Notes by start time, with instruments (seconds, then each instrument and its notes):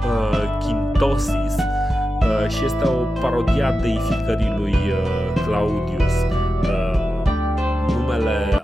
Already playing: upright bass G1, steel-string acoustic guitar G2 D3, mandolin B3, clean electric guitar D5
0.02 mandolin D4 B4 G5, closed hi-hat
0.32 steel-string acoustic guitar D3, mandolin B4, clean electric guitar E5, snare, closed hi-hat
0.64 steel-string acoustic guitar D4, closed hi-hat
0.95 upright bass G1, steel-string acoustic guitar G2 B3, clean electric guitar D5, kick, closed hi-hat
1.27 upright bass G1, steel-string acoustic guitar D4, clean electric guitar E5, closed hi-hat
1.58 steel-string acoustic guitar D3, clean electric guitar F#5, snare, closed hi-hat
1.90 mandolin B4, kick, closed hi-hat
2.21 upright bass A1, steel-string acoustic guitar A2 E3 C4 E4, clean electric guitar E5, mandolin E5, kick, closed hi-hat
2.53 mandolin E4 B4 E5, clean electric guitar D5, closed hi-hat
2.85 steel-string acoustic guitar E3, snare, closed hi-hat
3.16 steel-string acoustic guitar C4, clean electric guitar C5, closed hi-hat
3.47 upright bass A1, steel-string acoustic guitar E2 B3, clean electric guitar E5, mandolin E5, kick, closed hi-hat
3.78 upright bass A1, steel-string acoustic guitar C4, closed hi-hat
3.96 clean electric guitar D5
4.10 steel-string acoustic guitar G2, clean electric guitar E5, snare, closed hi-hat
4.42 steel-string acoustic guitar F#2, mandolin B4, kick, closed hi-hat
4.73 upright bass E1, steel-string acoustic guitar E2, mandolin G3 E5, clean electric guitar B4, kick, closed hi-hat
5.05 mandolin F#4 B4 E5, closed hi-hat
5.36 steel-string acoustic guitar E3, clean electric guitar C5, snare, closed hi-hat
5.68 steel-string acoustic guitar F#4, closed hi-hat
6.00 upright bass E1, steel-string acoustic guitar B2 G3, clean electric guitar B4, mandolin E5, kick, closed hi-hat
6.31 upright bass E1, steel-string acoustic guitar F#4, clean electric guitar D5, closed hi-hat
6.63 steel-string acoustic guitar E3, clean electric guitar E5, snare, closed hi-hat
6.94 mandolin B4, kick, closed hi-hat
7.26 upright bass D2, steel-string acoustic guitar D3, mandolin G3 G5, clean electric guitar D5, kick, closed hi-hat
7.57 mandolin D4 A4 G5, clean electric guitar C5, closed hi-hat
7.89 steel-string acoustic guitar G3, mandolin A4, snare, closed hi-hat
8.20 steel-string acoustic guitar G4, clean electric guitar B4, closed hi-hat
8.52 upright bass D2, steel-string acoustic guitar D3, mandolin A3, clean electric guitar D5, kick, closed hi-hat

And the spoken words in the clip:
uh, Quintosis, Uh, și este o parodie a deificării lui uh, Claudius. Uh, numele